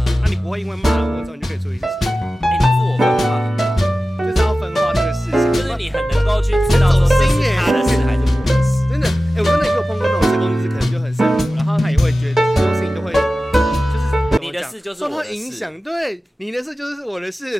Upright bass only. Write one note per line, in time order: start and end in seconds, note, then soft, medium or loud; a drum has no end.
0.00 0.23 B1 medium
0.25 0.82 F#2 medium
0.83 1.20 D2 medium
1.23 muted upright bass stroke soft
1.42 1.79 F#2 medium
1.81 muted upright bass stroke soft
2.01 2.21 A2 medium
2.21 2.40 F#2 medium
2.41 2.59 E2 medium
2.60 3.17 B2 medium
3.18 3.75 A2 medium
3.77 4.34 F#2 medium
4.36 4.92 D2 medium
4.94 5.51 A#1 medium
5.53 6.10 G#1 medium
6.11 6.68 G1 medium
6.69 7.26 F1 loud
7.28 7.64 A1 medium
7.66 muted upright bass stroke soft
7.86 8.43 B1 medium
8.44 9.02 C2 medium
9.03 9.60 E2 medium
9.62 10.19 F#2 medium
10.21 10.78 A2 medium
10.80 11.37 B2 medium
11.39 11.96 D#3 loud
11.97 12.54 B2 medium
12.56 13.13 F#2 medium
13.14 13.71 D2 medium
13.73 14.30 C#2 medium
14.31 14.37 A1 medium